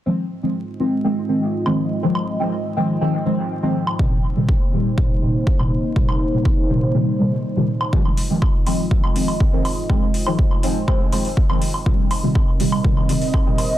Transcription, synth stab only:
\new Staff \with { instrumentName = "Synth stab" } { \clef bass \time 4/4 \key f \minor \tempo 4 = 122 <ees f aes c'>16 r8 <ees f aes c'>16 r8 <ees f aes c'>16 r16 <ees f aes c'>16 r16 <ees f aes c'>16 r8 <ees f aes c'>16 r8 | <ees f aes c'>16 r8 <ees f aes c'>16 r8 <ees f aes c'>16 r16 <ees f aes c'>16 r16 <ees f aes c'>16 r8 <ees f aes c'>16 r8 | <bes, c ees g>16 r8 <bes, c ees g>16 r8 <bes, c ees g>16 r16 <bes, c ees g>16 r16 <bes, c ees g>16 r8 <bes, c ees g>16 r8 | <bes, c ees g>16 r8 <bes, c ees g>16 r8 <bes, c ees g>16 r16 <bes, c ees g>16 r16 <bes, c ees g>16 r8 <bes, c ees g>16 r8 |
<ees f aes c'>16 r8 <ees f aes c'>16 r8 <ees f aes c'>16 r16 <ees f aes c'>16 r16 <ees f aes c'>16 r8 <ees f aes c'>16 r8 | <ees f aes c'>16 r8 <ees f aes c'>16 r8 <ees f aes c'>16 r16 <ees f aes c'>16 r16 <ees f aes c'>16 r8 <ees f aes c'>16 r8 | <bes, c ees g>16 r8 <bes, c ees g>16 r8 <bes, c ees g>16 r16 <bes, c ees g>16 r16 <bes, c ees g>16 r8 <bes, c ees g>16 r8 | }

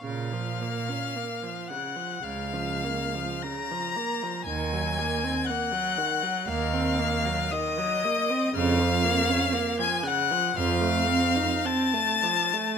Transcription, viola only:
\new Staff \with { instrumentName = "Viola" } { \clef bass \time 4/4 \key bes \minor \tempo 4 = 57 des16 f16 bes16 des'16 bes16 f16 des16 f16 des16 f16 bes16 f16 des16 f16 bes16 f16 | ees16 ges16 bes16 c'16 bes16 ges16 ees16 ges16 bes16 c'16 bes16 ges16 ees16 ges16 bes16 c'16 | des16 f16 bes16 des'16 bes16 f16 des16 f16 f16 a16 c'16 ees'16 c'16 a16 f16 a16 | }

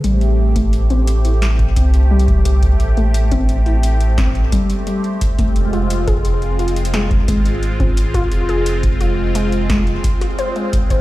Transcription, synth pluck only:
\new Staff \with { instrumentName = "Synth pluck" } { \time 4/4 \key a \minor \tempo 4 = 87 g16 r8 a16 r16 c'16 r16 e'16 r8 c'16 r16 g16 r16 g16 r16 | r16 a16 r16 c'16 r16 e'16 r8 c'16 r16 g16 r16 g16 r8 a16 | r16 f'16 r16 aes'16 r8 f'16 r16 aes16 r16 aes16 r8 c'16 r16 f'16 | r16 aes'16 r8 f'16 r16 aes16 r16 aes16 r8 f'16 c''16 aes16 r16 c''16 | }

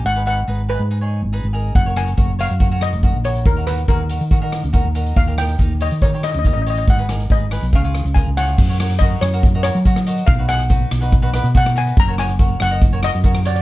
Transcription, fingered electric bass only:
\new Staff \with { instrumentName = "Fingered electric bass" } { \clef bass \time 4/4 \key fis \major \tempo 4 = 141 gis,,4 gis,,8. gis,4 gis,,8 gis,,8. | fis,,4 fis,,8. fis,4 fis,,8 ais,,8. | dis,4 dis,8. dis4 dis,8 dis,8. | dis,4 dis,8. dis4 dis,8 a,,8. |
gis,,4 gis,,8. b,,16 cis,8. cis,8 cis,8. | fis,4. fis,4~ fis,16 fis4~ fis16 | b,,4. b,,4~ b,,16 b,4~ b,16 | fis,,4. fis,,4~ fis,,16 fis,4~ fis,16 | }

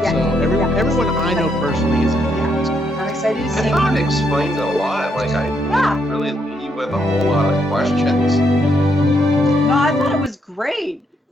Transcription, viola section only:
\new Staff \with { instrumentName = "Viola section" } { \time 4/4 \key g \major \tempo 4 = 70 << { g1~ | g2 a4.~ a16 r16 | b'4 g'4 b'8 c''8 d''4 | } \\ { e'2 des'2 | d'2.~ d'8. r16 | r1 | } >> }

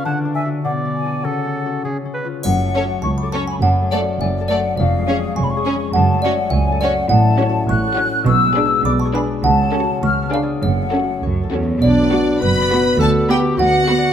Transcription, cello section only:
\new Staff \with { instrumentName = "Cello section" } { \clef bass \time 2/4 \key fis \minor \tempo 4 = 102 r2 | r2 | fis,4 cis,4 | fis,4 fis,4 |
eis,4 eis,4 | fis,4 cis,4 | a,4 a,4 | b,4 b,4 |
cis,4 cis,4 | fis,4 fis,8 e,8 | \key b \minor b,4 fis,4 | d,4 d,4 | }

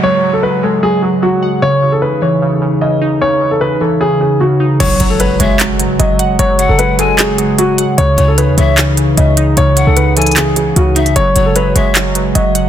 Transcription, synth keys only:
\new Staff \with { instrumentName = "Synth keys" } { \clef bass \time 4/4 \key cis \minor \tempo 4 = 151 <fis fis''>8 fis8 fis8 gis8 fis8 fis8 fis8 fis''8 | cis8 cis8 cis8 e8 cis8 cis8 cis8 dis'8 | cis8 cis8 cis8 e8 cis8 cis8 cis8 dis'8 | fis8 fis8 fis8 gis8 fis8 fis8 fis8 fis''8 |
fis8 fis8 fis8 gis8 fis8 fis8 fis8 fis''8 | cis8 cis8 cis8 e8 cis8 cis8 cis8 dis'8 | cis8 cis8 cis8 e8 cis8 cis8 cis8 dis'8 | fis8 fis8 fis8 gis8 fis8 fis8 fis8 fis''8 | }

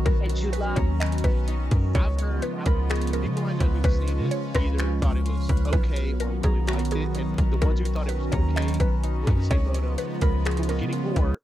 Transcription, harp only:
\new Staff \with { instrumentName = "Harp" } { \time 4/4 \key b \lydian \tempo 4 = 127 <b dis' ais' ais''>4. ais''8 b8 b8 dis'8 ais'8 | cis'4. b''8 cis'8 cis'8 eis'8 b'8 | cis'4. b''8 cis'8 cis'8 eis'8 b'8 | b4. ais''8 b8 b8 dis'8 ais'8 |
b4. ais''8 b8 b8 dis'8 ais'8 | cis'4. b''8 cis'8 cis'8 eis'8 b'8 | }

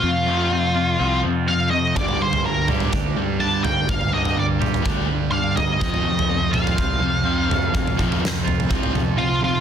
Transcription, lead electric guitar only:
\new Staff \with { instrumentName = "Lead electric guitar" } { \time 4/4 \key f \mixolydian \tempo 4 = 125 f'2~ f'8 r8 f''8 ees''8 | d''8 c''8 bes'8 r4. a''8 g''8 | f''8 ees''8 d''8 r4. f''8 ees''8~ | ees''4. f''2~ f''8~ |
f''2. <f' f''>8 <f' f''>8 | }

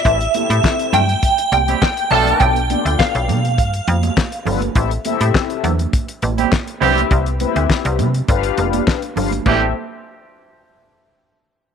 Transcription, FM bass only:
\new Staff \with { instrumentName = "FM bass" } { \clef bass \time 4/4 \key a \minor \tempo 4 = 102 a,,8 r16 a,16 r8 g,8 r8 c,8 r8 b,,8 | b,,8. d,16 r16 b,,16 b,8 g,8 f,8 r8 g,,8 | a,,8 r16 a,16 r8 e,8 r8 a,,8 r8 c,8 | c,8. d,16 r16 c,16 c8 g,,8 f,,8 r8 g,,8 |
a,,8 r2. r8 | }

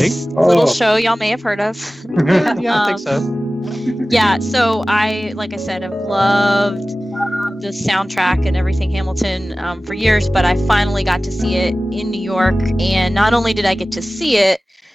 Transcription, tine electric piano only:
\new Staff \with { instrumentName = "Tine electric piano" } { \time 6/8 \key cis \minor \tempo 4. = 58 << { r2. | r2. | r2 <gis' cis''>8 <a' dis''>16 <b' e''>16~ | <b' e''>16 r2 r8. |
r2 r16 <dis' gis'>16 <fis' b'>16 <gis' cis''>16~ | <gis' cis''>16 r2 r8. | r2. | } \\ { <cis b dis' e' gis'>2. | <b d' fis' gis'>4. <cis a b dis' eis' gis'>4. | <fis, a b cis' e' gis'>2. | <b, a cis' dis' fis'>2. |
<b dis' e' gis'>2. | <b d' fis' gis'>4. <a b eis' gis'>4. | <a b e' gis'>2. | } >> }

